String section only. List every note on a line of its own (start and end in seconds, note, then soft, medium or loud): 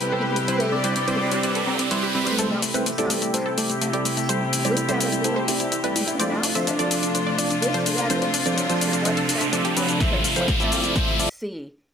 0.00 2.35 C3 medium
0.00 2.35 G3 medium
0.00 2.35 E4 medium
0.00 2.35 G4 medium
2.39 6.16 C3 medium
2.39 11.30 A3 medium
2.39 6.16 E4 medium
2.39 6.16 G4 medium
6.20 11.30 C3 medium
6.20 8.08 D4 medium
6.20 9.97 F4 medium
8.10 9.99 C4 medium
10.00 11.30 F3 medium
10.00 11.30 E4 medium